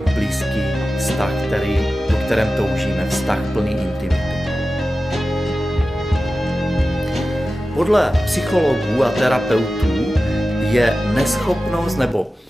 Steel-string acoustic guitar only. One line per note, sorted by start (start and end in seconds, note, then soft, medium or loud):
0.00 0.14 F#3 soft
0.00 0.13 A#3 medium
0.00 0.74 D#4 medium
0.07 2.07 C3 medium
0.41 1.06 G3 medium
0.74 2.76 D#4 medium
1.08 1.75 G3 medium
1.42 3.44 C4 medium
1.76 2.41 G3 medium
2.08 4.11 C3 medium
2.42 3.09 G3 medium
2.76 4.78 D#4 medium
3.10 3.76 G3 medium
3.44 5.46 C4 medium
3.77 4.18 G3 medium
4.12 6.12 F2 medium
4.44 5.80 D#3 medium
4.79 6.78 D#4 medium
5.13 7.10 C3 medium
5.46 7.46 G#3 medium
5.80 6.46 D#3 medium
6.13 8.13 F2 medium
6.47 7.79 D#3 medium
6.79 8.80 D#4 medium
7.12 8.20 C3 medium
7.46 8.50 G#3 medium
7.80 8.47 D#3 soft
8.13 10.14 G#2 medium
8.47 9.80 F#3 medium
8.81 10.83 D#4 medium
9.14 11.15 D#3 medium
9.48 11.48 C4 medium
9.80 10.49 F#3 medium
10.15 12.12 G#2 medium
10.49 11.82 F#3 medium
10.83 12.12 D#4 medium
11.15 12.12 D#3 medium
11.49 12.12 C4 medium
11.83 12.12 F#3 medium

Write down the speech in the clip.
blízký vztah, který, po kterém toužíme, vztah plný intimity. Podle psychologů a terapeutů je neschopnost nebo